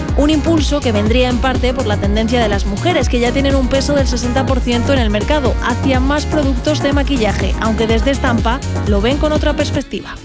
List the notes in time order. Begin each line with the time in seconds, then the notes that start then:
0.08 C#2 D#3 F3 G#3 B3 C#4 D#4 G#4, kick, closed hi-hat, tambourine, shaker
0.22 cross-stick, closed hi-hat, tambourine, shaker
0.32 F3 B3 C#4 G#4, open hi-hat, tambourine, low conga, shaker
0.45 G#2 F3 G#3 B3 C#4 D#4, closed hi-hat, tambourine, shaker
0.57 F3 B3 C#4 G#4, kick, snare, closed hi-hat, tambourine, shaker
0.70 closed hi-hat, tambourine, high conga, shaker
0.81 F#2 D#3 A#3 C#4 F#4, open hi-hat, tambourine, shaker
0.94 C#3 F#3 G#3 A#3 C#4 D#4 F#4, closed hi-hat, tambourine, shaker
1.06 D#2 C#3 C#4, kick, closed hi-hat, tambourine, shaker
1.19 A#2 A#3 C#4 F#4, closed hi-hat, tambourine, shaker
1.30 C#2 D#3 F#3 G#3 A#3 C#4 D#4 F#4, kick, snare, open hi-hat, tambourine, high conga, shaker
1.43 A#3 C#4 F#4, closed hi-hat, tambourine, shaker
1.55 F#2 D#3 A#3 C#4 F#4, kick, snare, closed hi-hat, tambourine, shaker
1.68 F#3 G#3 A#3 C#4 D#4, closed hi-hat, shaker
1.79 F#2 D#3 A#3 C#4 F#4, cross-stick, open hi-hat, tambourine, low conga, shaker
1.92 closed hi-hat, tambourine, high conga, low conga, shaker
2.03 D#2 F#3 G#3 A#3 C#4 F4, kick, closed hi-hat, tambourine, shaker
2.17 closed hi-hat, tambourine
2.28 F#3 G#3 C#4 F4, open hi-hat, tambourine, shaker
2.41 A#1 F#3 G#3 A#3 C#4 F4, closed hi-hat, tambourine, shaker
2.52 F#3 G#3 C#4 F4, kick, snare, closed hi-hat, tambourine, shaker
2.66 closed hi-hat, tambourine, high conga, shaker
2.76 A#2 F#3 G#3 C#4 F4, open hi-hat, tambourine, shaker
2.90 F#3 G#3 A#3 C#4 F4 F#4, closed hi-hat, tambourine, shaker
3.01 G#1 F#3 B3 D#4 F#4, kick, closed hi-hat, tambourine, shaker
3.14 B3 D#4 F#4, closed hi-hat, tambourine, shaker
3.25 F#3 G#3 A#3 B3 D#4 F#4, open hi-hat, tambourine, high conga, shaker
3.39 C#2 B3 D#4 F#4, closed hi-hat, tambourine, low conga, shaker
3.50 F#3 B3 D#4 F#4, kick, snare, closed hi-hat, shaker
3.63 G#1 F3 G#3 B3 C#4 D#4, closed hi-hat, shaker
3.74 C#2 D#3 F3 B3 C#4 D#4 G#4, open hi-hat, tambourine, low conga, shaker
3.88 D#3 D#4, closed hi-hat, tambourine, high conga, shaker
3.98 C#2 F3 G#3 B3 C#4 D#4 G#4, kick, closed hi-hat, tambourine, shaker
4.12 cross-stick, closed hi-hat, tambourine, shaker
4.23 F3 G#3 B3 C#4 G#4, open hi-hat, tambourine, low conga, shaker
4.36 G#2 F3 G#3 B3 C#4 D#4 G#4, closed hi-hat, tambourine, shaker
4.47 B3 C#4 G#4, kick, snare, closed hi-hat, tambourine, shaker
4.60 closed hi-hat, tambourine, high conga, shaker
4.72 F#2 F#3 A#3 C#4 D#4 A#4, open hi-hat, tambourine, shaker
4.85 F#3 G#3 A#3 C#4 D#4 A#4, closed hi-hat, tambourine, shaker
4.96 D#2, kick, closed hi-hat, tambourine, shaker
5.09 A#2 C#4 D#4 A#4, closed hi-hat, tambourine, shaker
5.20 C#2 F#3 A#3 C#4 D#4 A#4, kick, snare, open hi-hat, tambourine, high conga, shaker
5.34 C#4 D#4 A#4, closed hi-hat, tambourine, shaker
5.45 F#2 F#3 G#3 A#3 C#4 D#4 A#4, kick, snare, closed hi-hat, tambourine, shaker
5.59 closed hi-hat, shaker
5.69 F#2 F#3 C#4 D#4 A#4, cross-stick, open hi-hat, tambourine, low conga, shaker
5.82 F#3 G#3 A#3 C#4 D#4, closed hi-hat, tambourine, high conga, low conga, shaker
5.94 D#2 F#3 G#3 A#3 C#4 F4 G#4, kick, closed hi-hat, tambourine, shaker
6.07 closed hi-hat, tambourine
6.18 F#3 C#4 F4 G#4, open hi-hat, tambourine, shaker
6.31 A#1 F#3 G#3 A#3 C#4 F4, closed hi-hat, tambourine, shaker
6.43 F#3 C#4 F4 G#4, kick, snare, closed hi-hat, tambourine, shaker
6.56 closed hi-hat, tambourine, high conga, shaker
6.67 A#2 F#3 C#4 F4 G#4, open hi-hat, tambourine, shaker
6.80 F#3 G#3 A#3 C#4 F4 F#4 G#4, closed hi-hat, tambourine, shaker
6.91 G#1 F#3 B3 D#4 G#4, kick, closed hi-hat, tambourine, shaker
7.04 B3 D#4 G#4, closed hi-hat, tambourine, shaker
7.15 F#3 G#3 A#3 B3 D#4 G#4, open hi-hat, tambourine, high conga, shaker
7.29 C#2 B3 D#4 G#4, closed hi-hat, tambourine, low conga, shaker
7.40 F#3 D#4 G#4, kick, snare, closed hi-hat, tambourine, shaker
7.53 G#1 F3 G#3 B3 C#4 D#4, closed hi-hat, shaker
7.64 C#2 D#3 G#3 B3 D#4 F4 G#4, open hi-hat, tambourine, low conga, shaker
7.78 D#3 D#4, closed hi-hat, tambourine, high conga, shaker
7.89 C#2 D#3 F3 G#3 B3 C#4 D#4 F4 G#4, kick, closed hi-hat, shaker
8.03 cross-stick, closed hi-hat, tambourine, shaker
8.13 G#3 B3 F4 G#4, open hi-hat, tambourine, low conga, shaker
8.27 G#2 F3 G#3 B3 C#4 D#4, closed hi-hat, tambourine, shaker
8.38 G#3 B3 F4 G#4, kick, snare, closed hi-hat, tambourine, shaker
8.51 closed hi-hat, tambourine, high conga, shaker
8.62 F#2 F#3 C#4 D#4 A#4, open hi-hat, tambourine, shaker
8.75 C#3 F#3 G#3 A#3 C#4 D#4 A#4, closed hi-hat, tambourine, shaker
8.86 D#2 C#3 C#4, kick, closed hi-hat, tambourine, shaker
9.00 A#2 C#4 D#4 A#4, closed hi-hat, tambourine, shaker
9.11 C#2 F#3 G#3 A#3 C#4 D#4 A#4, kick, snare, open hi-hat, tambourine, high conga, shaker
9.24 C#4 D#4 A#4, closed hi-hat, tambourine, shaker
9.35 F#2 F#3 C#4 D#4 A#4, kick, snare, closed hi-hat, tambourine, shaker
9.48 F#3 G#3 A#3 C#4 D#4, closed hi-hat, shaker
9.60 F#2 F#3 C#4 D#4 A#4, cross-stick, open hi-hat, tambourine, low conga, shaker
9.73 closed hi-hat, tambourine, high conga, low conga, shaker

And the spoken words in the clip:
Un impulso que vendría en parte por la tendencia de las mujeres, que ya tienen un peso del 60% en el mercado, hacia más productos de maquillaje, aunque desde Estampa lo ven con otra perspectiva.